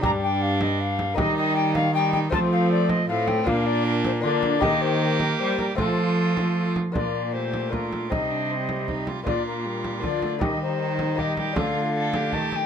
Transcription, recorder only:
0.04 A#5
0.23 G5
0.41 F5
0.62 D#5
0.80 F5
1.18 D#5
1.37 D#5
1.56 G5
1.74 F5
1.94 G5
2.13 G5
2.33 A5
2.52 F5
2.71 D5
2.89 D#5
3.08 F5
3.27 G5
3.46 F5
3.66 D5
3.85 A#4
4.05 C5
4.23 D5
4.62 D#5
4.81 C5
5.21 A#4
5.39 C5
5.59 A#4
5.79 A4
6.95 D5
7.33 C5
7.72 A#4
8.11 D#5
9.27 D5
9.47 A#4
10.03 D5
10.42 D#5
10.62 C5
11.19 D#5 F5
11.57 F5
12.33 A5
12.52 G5 A5

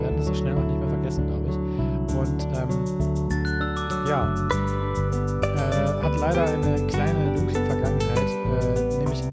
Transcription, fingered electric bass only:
0.11 D2
0.57 D2
1.17 D2
1.79 C2
2.09 D2
3.00 D2
3.30 D2
4.22 F#1
4.52 G1
4.97 G1
5.42 G1
6.03 D2
6.63 F#1
6.93 G1
7.38 F#1
7.83 G1
8.45 A1
9.06 C2

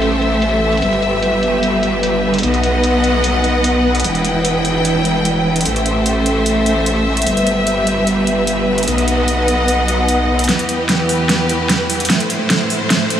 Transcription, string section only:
Already playing: A3 A4 C5 E5
0.82 G3 G4 B4
2.43 B3 D#5 F#5
4.04 E3 E4 G5
5.65 A3 A4 C5 E5
7.27 G3 G4 B4
8.88 B3 D#5 F#5
10.49 E2 E3 G4 B4
12.10 A2 A3 E4 C5

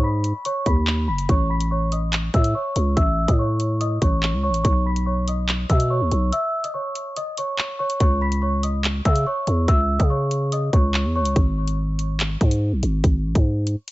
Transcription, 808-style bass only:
Already playing: G#2
0.66 D#2
1.08 F#1
1.29 A1
2.34 A2
2.76 C#2
2.97 A1
3.28 A2
4.02 A1
4.33 C#2
4.49 A1
4.65 B1
5.70 B2
6.01 D#2
6.12 B1
8.00 C#2
9.05 C#3
9.47 E2
9.68 C#2
10.00 C#3
10.73 C#2
11.05 E2
11.20 C#2
11.36 G#1
12.41 G#2
12.72 B1
12.83 G#1
13.04 G#1
13.25 A1
13.35 G#2

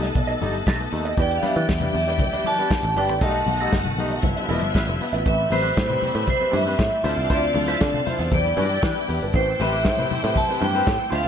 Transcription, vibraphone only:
1.22 G5
1.38 F5
1.48 E5
1.97 E5
2.47 A5
2.98 G5
3.21 A5
5.27 E5
5.52 C5
6.30 C5
6.56 E5
7.34 D5
8.08 C5
8.34 D5
9.36 C5
9.61 E5
10.37 A5
10.64 G5
11.15 F5

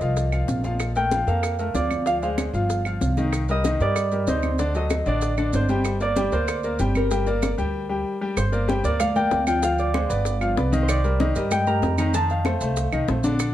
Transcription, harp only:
Already playing: A#4 C5 D#5
0.97 G5
1.28 F5
1.75 D5
2.07 F5
2.23 F5
3.51 D#5
3.82 D5
4.29 C5
4.76 D#5
5.08 D5
5.55 C5
6.02 D5
6.33 C5
6.97 A#4
8.37 C5
8.85 D5
9.00 F5
9.16 G5
9.47 G5
9.64 F5
9.79 D5
10.83 C5
10.89 D5
11.37 D#5
11.52 G5
11.67 A#5
11.99 A#5
12.15 A5
12.31 F5

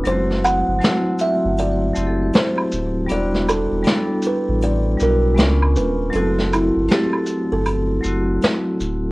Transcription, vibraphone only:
0.04 F#3 G#3 C4
0.09 A3 E4 F#4
0.79 F#3 A3 C4
0.85 E4 F#4
1.93 F#3 A3 C4
1.99 E4 G4
2.07 A4
3.06 G3 B3 D4
3.11 E4 F#4
3.82 G3 B3 D4
3.88 E4 A4
4.97 G3 B3 D4
5.03 E4 F#4
5.34 G#3 B3 C#4
5.40 D4 F4
6.10 F#3 A3 C4
6.16 E4 F#4
6.89 A3 C4 E4
6.94 A4
8.01 F#3 A3 C4
8.06 E4 F#4

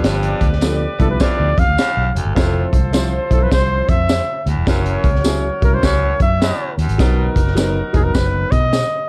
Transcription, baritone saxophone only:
0.05 G2
1.21 F2
1.79 E2
2.16 D2
2.35 F2
4.47 E2
4.67 F#2
5.83 F#2
6.42 E2
6.79 F#2
7.00 B2

